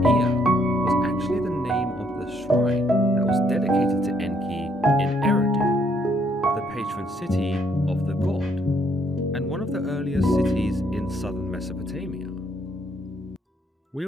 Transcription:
<<
  \new Staff \with { instrumentName = "Grand piano" } { \time 3/4 \key b \minor \tempo 4 = 73 << { b''8 cis'''8 b''4 fis''4 | d''8 e''8 fis''8 g''4. | gis''8 ais''8 gis''4 cis'''4~ | cis'''2 r4 |
b''2. | } \\ { d''4. r4. | b'4. b'4. | eis''4. r8 eis''4~ | eis''2 r4 |
r2. | } >> }
  \new Staff \with { instrumentName = "Grand piano" } { \time 3/4 \key b \minor b,8 fis8 d'8 fis'4. | b,8 g8 b8 d'4. | cis8 gis8 eis'8 gis'4. | fis,8 d8 fis,8 cis8 ais8 cis'8 |
<b,, fis, b d' fis' cis''>2. | }
>>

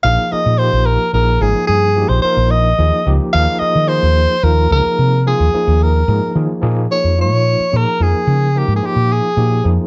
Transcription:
<<
  \new Staff \with { instrumentName = "Soprano saxophone" } { \time 6/8 \key bes \dorian \tempo 4. = 73 f''8 ees''8 c''8 bes'8 bes'8 aes'8 | aes'8. c''16 c''8 ees''4~ ees''32 r16. | f''8 ees''8 c''4 bes'8 bes'8~ | bes'8 aes'4 bes'4~ bes'32 r16. |
r8 des''8 des''4 bes'8 aes'8~ | aes'8 g'16. aes'32 g'8 aes'4~ aes'32 r16. | }
  \new Staff \with { instrumentName = "Tine electric piano" } { \time 6/8 \key bes \dorian <f bes ees' aes'>8 <f bes ees' aes'>8 <f bes ees' g'>4 <f bes ees' aes'>8 <f bes ees' aes'>8~ | <f bes ees' aes'>8 <f bes ees' g'>8 <f bes ees' bes'>4 <f bes ees' aes'>8 <f bes ees' g'>8 | <f bes ees' aes'>8 <f bes ees' aes'>8 <f bes ees' aes'>4 <f bes ees' f'>8 <f bes ees' aes'>8~ | <f bes ees' aes'>8 <f bes ees' f'>8 <f bes ees' aes'>4 <f bes ees' aes'>8 <f bes ees' aes'>8 |
<f bes ees' aes'>8 <f bes ees' aes'>8 <f bes ees' f'>4 <f bes ees' aes'>8 <f bes ees' bes'>8~ | <f bes ees' bes'>8 <f bes ees' bes'>8 <f bes ees' f'>4 <f bes ees' g'>8 <f bes ees' aes'>8 | }
  \new Staff \with { instrumentName = "Fretless electric bass" } { \clef bass \time 6/8 \key bes \dorian bes,,16 r8 bes,8 bes,,8 r16 bes,,8 aes,,16 r16 | g,8. bes,,16 r16 bes,,8. ees,16 r16 des,16 r16 | ees,16 r8 ees8 ees,8 r16 ees,8 des,16 r16 | c8. ees,16 r16 ees,8. aes,16 r16 ees16 r16 |
bes,8 r16 f,8 bes,8 r16 bes,16 r16 f,16 r16 | des8. aes,16 r16 bes,8 r16 bes,8 f,16 r16 | }
>>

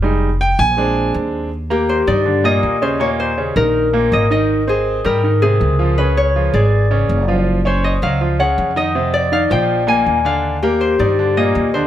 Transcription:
<<
  \new Staff \with { instrumentName = "Harp" } { \time 4/4 \key ees \major \tempo 4 = 161 r1 | r8 g'8 c''8 d''4 ees''4 c''8 | des''8 c''4 bes'4 r8 ees''8 ees''8~ | ees''8 aes'4 bes'4 aes'4 r8 |
ces''8 des''4 d''2 r8 | r8 c''8 ees''8 f''4 ges''4 ees''8 | r8 d''8 f''8 g''4 aes''4 f''8 | r8 g'8 c''8 d''4 ees''4 c''8 | }
  \new Staff \with { instrumentName = "Grand piano" } { \time 4/4 \key ees \major << { r4 g''8 aes''4. r4 | r8 <bes bes'>4 <ees ees'>8 <d d'>8 <bes, bes>4 <des des'>8 | <bes, bes>4 <des des'>8 <ees ees'>4 <bes, bes>4 <ees ees'>8~ | <ees ees'>8 <c' c''>4 <g g'>8 <ees ees'>8 <c c'>4 <f f'>8 |
<des des'>4 <f f'>8 <aes aes'>4 <des des'>4 <f f'>8~ | <f f'>8 <des' des''>4 <ges ges'>8 <f f'>8 <des des'>4 <ees ees'>8 | <c c'>4 <ees ees'>8 <f f'>4 <bes, bes>4 <d d'>8~ | <d d'>8 <bes bes'>4 <ees ees'>8 <d d'>8 <bes, bes>4 <d d'>8 | } \\ { <g aes ees'>8 r4. <aes c' d'>2 | r1 | r1 | r1 |
r1 | r1 | r1 | r1 | } >> }
  \new Staff \with { instrumentName = "Upright bass" } { \clef bass \time 4/4 \key ees \major f,,4. bes,,4. ees,4~ | ees,4. g,4. ees,4~ | ees,4. bes,,4. aes,,4~ | aes,,4. aes,4. des,4~ |
des,4. aes,,4. ges,,4~ | ges,,4. des,4. f,4~ | f,4. bes,,4. ees,4~ | ees,4. g,4. ees,4 | }
>>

